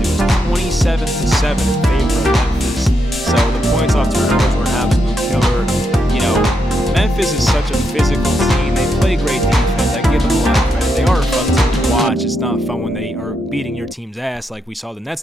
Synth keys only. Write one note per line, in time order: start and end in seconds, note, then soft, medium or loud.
0.00 0.16 G3 medium
0.00 0.16 D4 medium
0.00 0.16 F4 loud
0.19 1.56 G3 medium
0.19 1.57 D4 medium
0.19 1.58 F4 loud
1.83 2.21 A#3 medium
1.83 2.21 D4 medium
1.83 2.22 E4 loud
2.24 2.38 A#3 medium
2.24 2.38 D4 medium
2.24 2.38 G4 loud
3.26 3.86 A#3 medium
3.26 3.87 D4 medium
3.26 3.87 G4 medium
3.88 4.26 G#3 medium
3.88 4.26 A#3 medium
3.88 4.26 D#4 medium
3.88 4.27 G4 medium
4.29 5.91 G#3 medium
4.29 5.92 A#3 medium
4.29 5.92 D#4 medium
4.29 5.92 F4 loud
5.93 6.31 G#3 medium
5.93 6.31 A#3 medium
5.93 6.32 D#4 medium
5.93 6.32 G4 loud
6.35 6.48 G#3 medium
6.35 6.48 A#3 medium
6.35 6.48 D#4 medium
6.35 6.48 G#4 loud
7.99 8.36 G3 medium
7.99 8.37 D4 medium
7.99 8.37 F4 loud
8.39 9.77 G3 medium
8.39 9.77 D4 medium
8.39 9.78 F4 loud
10.04 10.42 A#3 loud
10.04 10.42 D4 medium
10.04 10.42 E4 loud
10.45 10.58 A#3 loud
10.45 10.58 D4 medium
10.45 10.59 G4 loud
12.09 12.47 F2 medium
12.09 12.47 G#3 medium
12.09 12.47 A#3 medium
12.09 12.47 C4 medium
12.09 12.47 D#4 medium
12.09 12.47 G4 medium
12.50 13.95 F2 medium
12.50 13.95 G#3 medium
12.50 13.95 A#3 medium
12.50 13.95 C4 medium
12.50 13.95 D#4 medium
12.50 13.95 F4 medium